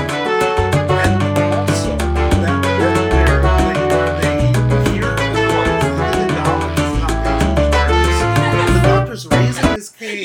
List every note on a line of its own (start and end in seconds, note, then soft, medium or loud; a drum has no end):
0.09 0.26 D3 medium
0.09 0.25 B4 loud
0.09 high bongo medium
0.09 high conga soft
0.09 high timbale medium
0.09 long guiro medium
0.09 maracas medium
0.25 0.51 F#3 medium
0.25 0.51 F#4 medium
0.25 0.52 A4 medium
0.25 0.70 A4 loud
0.25 high bongo soft
0.25 high conga soft
0.25 maracas soft
0.41 0.66 F#3 medium
0.41 high bongo medium
0.41 high conga medium
0.41 high timbale medium
0.41 low timbale soft
0.41 short guiro medium
0.41 maracas medium
0.57 1.01 F#2 medium
0.57 0.70 F#3 medium
0.57 0.70 F#4 medium
0.57 0.71 A4 medium
0.57 high bongo soft
0.57 high conga soft
0.57 high timbale medium
0.57 short guiro medium
0.57 maracas soft
0.72 0.86 D3 medium
0.72 0.86 D4 medium
0.72 0.81 G#4 medium
0.72 0.86 D5 medium
0.72 high bongo medium
0.72 high conga soft
0.72 low conga medium
0.72 high timbale medium
0.72 long guiro medium
0.72 maracas medium
0.88 1.15 F#3 medium
0.88 1.14 F#3 medium
0.88 1.15 F#4 medium
0.88 1.18 F#4 medium
0.88 1.15 A4 medium
0.88 high bongo soft
0.88 high conga soft
0.88 low conga medium
0.88 maracas soft
1.04 1.79 G2 medium
1.04 high bongo medium
1.04 low bongo medium
1.04 high conga medium
1.04 high timbale medium
1.04 low timbale medium
1.04 short guiro medium
1.04 maracas medium
1.20 1.34 D3 medium
1.20 1.34 D4 medium
1.20 1.65 D4 medium
1.20 1.34 D5 medium
1.20 high timbale medium
1.20 short guiro medium
1.20 maracas soft
1.36 1.62 D3 medium
1.36 1.53 F3 medium
1.36 1.63 D4 medium
1.36 1.63 D5 medium
1.36 high bongo medium
1.36 high conga soft
1.36 long guiro medium
1.36 maracas medium
1.52 high bongo soft
1.52 high conga soft
1.52 high timbale medium
1.52 maracas soft
1.68 1.94 D3 medium
1.68 1.93 E3 medium
1.68 1.94 D4 medium
1.68 1.94 D5 medium
1.68 high bongo medium
1.68 high conga loud
1.68 high timbale medium
1.68 low timbale medium
1.68 short guiro medium
1.68 maracas medium
1.84 2.29 D2 loud
1.84 high bongo soft
1.84 high conga soft
1.84 short guiro medium
1.84 maracas soft
1.99 2.13 F3 medium
1.99 2.13 F4 medium
1.99 2.13 G4 medium
1.99 high bongo medium
1.99 high conga soft
1.99 high timbale medium
1.99 long guiro medium
1.99 maracas medium
2.15 2.41 D3 medium
2.15 2.42 F3 medium
2.15 2.42 F4 medium
2.15 2.42 G4 medium
2.15 high bongo soft
2.15 high conga soft
2.15 maracas soft
2.31 3.06 F#2 medium
2.31 high bongo medium
2.31 low bongo medium
2.31 high conga medium
2.31 high timbale medium
2.31 low timbale medium
2.31 short guiro medium
2.31 maracas medium
2.47 2.74 C#3 medium
2.47 2.74 C#4 medium
2.47 2.74 C#5 medium
2.47 high conga medium
2.47 high timbale medium
2.47 short guiro medium
2.47 maracas soft
2.63 2.80 C#3 medium
2.63 2.79 B4 loud
2.63 high bongo medium
2.63 high conga soft
2.63 high timbale medium
2.63 long guiro medium
2.63 maracas medium
2.79 3.06 E3 medium
2.79 3.06 E4 medium
2.79 3.06 F#4 medium
2.79 3.28 A4 loud
2.79 high bongo soft
2.79 high conga soft
2.79 maracas soft
2.95 3.20 F#3 medium
2.95 high bongo medium
2.95 high conga medium
2.95 high timbale medium
2.95 low timbale medium
2.95 short guiro medium
2.95 maracas medium
3.11 3.55 C#2 loud
3.11 3.24 E3 medium
3.11 3.25 E4 medium
3.11 3.25 F#4 medium
3.11 high bongo soft
3.11 high conga soft
3.11 high timbale medium
3.11 short guiro medium
3.11 maracas soft
3.27 3.41 C#3 medium
3.27 3.41 C#4 medium
3.27 3.35 G#4 medium
3.27 3.41 C#5 medium
3.27 high bongo medium
3.27 high conga soft
3.27 low conga medium
3.27 high timbale medium
3.27 maracas medium
3.43 3.69 E3 medium
3.43 3.68 F#3 medium
3.43 3.69 E4 medium
3.43 3.70 F#4 medium
3.43 3.73 F#4 medium
3.43 high bongo soft
3.43 high conga soft
3.43 low conga medium
3.43 maracas soft
3.58 4.33 E2 medium
3.58 high bongo medium
3.58 low bongo medium
3.58 high conga medium
3.58 high timbale medium
3.58 low timbale medium
3.58 short guiro medium
3.58 maracas medium
3.75 3.88 D3 medium
3.75 3.88 D4 medium
3.75 4.20 F#4 medium
3.75 3.88 D5 medium
3.75 high conga soft
3.75 high timbale medium
3.75 short guiro medium
3.75 maracas soft
3.90 4.17 D3 medium
3.90 4.08 E3 medium
3.90 4.17 D4 medium
3.90 4.17 D5 medium
3.90 high bongo medium
3.90 high conga soft
3.90 long guiro medium
3.90 maracas medium
4.06 high bongo soft
4.06 high conga soft
4.06 high timbale medium
4.06 maracas soft
4.22 4.49 D3 medium
4.22 4.48 D3 medium
4.22 4.49 D4 medium
4.22 4.49 D5 medium
4.22 high bongo medium
4.22 high conga medium
4.22 high timbale medium
4.22 low timbale medium
4.22 short guiro medium
4.22 maracas medium
4.38 4.83 B1 loud
4.38 high bongo soft
4.38 high conga soft
4.38 short guiro medium
4.38 maracas soft
4.54 4.68 G#3 medium
4.54 4.68 G#4 medium
4.54 4.68 B4 medium
4.54 high bongo medium
4.54 high conga soft
4.54 high timbale medium
4.54 long guiro medium
4.54 maracas medium
4.70 4.96 C#3 medium
4.70 4.96 G#3 medium
4.70 4.97 G#4 medium
4.70 4.97 B4 medium
4.70 high bongo soft
4.70 high conga soft
4.70 maracas soft
4.86 5.60 A1 medium
4.86 high bongo medium
4.86 low bongo medium
4.86 high conga medium
4.86 high timbale medium
4.86 low timbale medium
4.86 short guiro medium
4.86 maracas medium
5.02 5.28 C#3 medium
5.02 5.28 C#4 medium
5.02 5.29 C#5 medium
5.02 high conga medium
5.02 high timbale medium
5.02 short guiro medium
5.02 maracas soft
5.17 5.35 C#3 medium
5.17 5.26 B4 loud
5.17 high bongo medium
5.17 high conga soft
5.17 high timbale loud
5.17 long guiro medium
5.17 maracas medium
5.33 5.60 E3 medium
5.33 5.60 E4 medium
5.33 5.60 A4 medium
5.33 5.79 A4 loud
5.33 high bongo soft
5.33 high conga soft
5.33 maracas soft
5.49 5.75 E3 medium
5.49 high bongo medium
5.49 high conga medium
5.49 high timbale medium
5.49 low timbale medium
5.49 short guiro medium
5.49 maracas medium
5.65 6.10 E2 loud
5.65 5.79 E3 medium
5.65 5.79 E4 medium
5.65 5.79 G#4 medium
5.65 high bongo soft
5.65 high conga soft
5.65 high timbale medium
5.65 short guiro medium
5.65 maracas soft
5.81 5.95 C#3 medium
5.81 5.95 C#4 medium
5.81 5.89 G#4 medium
5.81 5.95 C#5 medium
5.81 high bongo medium
5.81 high conga soft
5.81 low conga medium
5.81 high timbale loud
5.81 long guiro medium
5.81 maracas medium
5.97 6.23 E3 medium
5.97 6.24 E3 medium
5.97 6.24 E4 medium
5.97 6.28 F#4 medium
5.97 6.24 G#4 medium
5.97 high bongo soft
5.97 high conga soft
5.97 maracas soft
6.13 6.87 E2 medium
6.13 high bongo medium
6.13 low bongo medium
6.13 high conga medium
6.13 high timbale medium
6.13 low timbale medium
6.13 short guiro medium
6.13 maracas medium
6.29 6.42 D3 medium
6.29 6.42 D4 medium
6.29 6.75 E4 medium
6.29 6.42 D5 medium
6.29 high timbale loud
6.29 short guiro medium
6.29 maracas soft
6.45 6.71 D3 medium
6.45 6.62 E3 medium
6.45 6.71 D4 medium
6.45 6.72 D5 medium
6.45 high bongo medium
6.45 long guiro medium
6.45 maracas medium
6.61 high bongo soft
6.61 high conga soft
6.61 high timbale medium
6.61 maracas soft
6.77 7.03 D3 medium
6.77 6.94 D3 medium
6.77 7.03 D4 medium
6.77 7.03 D5 medium
6.77 high bongo medium
6.77 high conga loud
6.77 high timbale medium
6.77 low timbale medium
6.77 short guiro medium
6.77 maracas medium
6.92 7.37 A1 loud
6.92 high bongo soft
6.92 high conga soft
6.92 short guiro medium
6.92 maracas soft
7.09 7.22 E3 medium
7.09 7.22 E4 medium
7.09 7.22 G4 medium
7.09 high bongo medium
7.09 high conga soft
7.09 high timbale medium
7.09 long guiro medium
7.09 maracas medium
7.25 7.50 C#3 medium
7.25 7.51 E3 medium
7.25 7.51 E4 medium
7.25 7.51 G4 medium
7.25 high bongo soft
7.25 high conga soft
7.25 maracas soft
7.40 8.14 D2 medium
7.40 high bongo medium
7.40 low bongo medium
7.40 high conga medium
7.40 high timbale medium
7.40 low timbale medium
7.40 short guiro medium
7.40 maracas medium
7.56 7.82 D3 medium
7.56 7.83 D4 medium
7.56 7.83 D5 medium
7.56 high conga medium
7.56 high timbale medium
7.56 short guiro medium
7.56 maracas soft
7.72 7.89 D3 medium
7.72 7.80 B4 loud
7.72 high bongo medium
7.72 high conga soft
7.72 high timbale medium
7.72 maracas medium
7.88 8.14 F3 medium
7.88 8.14 F4 medium
7.88 8.15 A4 medium
7.88 8.18 A4 loud
7.88 high bongo soft
7.88 high conga soft
7.88 maracas soft
8.04 8.30 F3 medium
8.04 high bongo medium
8.04 high conga medium
8.04 high timbale medium
8.04 low timbale medium
8.04 short guiro medium
8.04 maracas medium
8.20 8.64 A1 loud
8.20 8.33 F3 medium
8.20 8.80 F4 medium
8.20 8.33 F4 medium
8.20 8.33 A4 medium
8.20 high bongo soft
8.20 high conga soft
8.20 high timbale medium
8.20 short guiro medium
8.20 maracas soft
8.36 8.49 D3 medium
8.36 8.49 D4 medium
8.36 8.49 D5 medium
8.36 high bongo medium
8.36 high conga soft
8.36 low conga medium
8.36 high timbale loud
8.36 long guiro medium
8.36 maracas medium
8.52 8.78 F3 medium
8.52 8.77 F3 medium
8.52 8.78 F4 medium
8.52 8.78 A4 medium
8.52 high bongo soft
8.52 high conga soft
8.52 low conga medium
8.52 maracas soft
8.67 8.97 B1 medium
8.67 high bongo medium
8.67 low bongo medium
8.67 high conga medium
8.67 high timbale medium
8.67 low timbale medium
8.67 short guiro medium
8.67 maracas medium
8.83 8.97 D3 medium
8.83 8.97 D4 medium
8.83 8.99 G4 loud
8.83 8.97 D5 medium
8.83 high timbale medium
8.83 short guiro medium
8.83 maracas soft
9.31 9.43 B1 loud
9.31 9.39 B2 medium
9.31 9.39 D3 medium
9.31 9.39 F#3 medium
9.31 9.42 B3 medium
9.31 9.42 D4 medium
9.31 9.39 F#4 medium
9.31 9.42 F#4 medium
9.31 9.39 A4 loud
9.31 9.39 B4 medium
9.31 low bongo medium
9.31 high conga loud
9.31 high timbale medium
9.31 long guiro medium
9.31 maracas medium
9.63 9.75 E2 loud
9.63 9.71 D3 loud
9.63 9.71 E3 loud
9.63 9.71 G#3 loud
9.63 9.73 B3 medium
9.63 9.73 D4 medium
9.63 9.73 E4 loud
9.63 9.71 E4 medium
9.63 9.71 G#4 medium
9.63 9.71 B4 medium
9.63 low bongo loud
9.63 high conga loud
9.63 high timbale loud
9.63 long guiro medium
9.63 maracas medium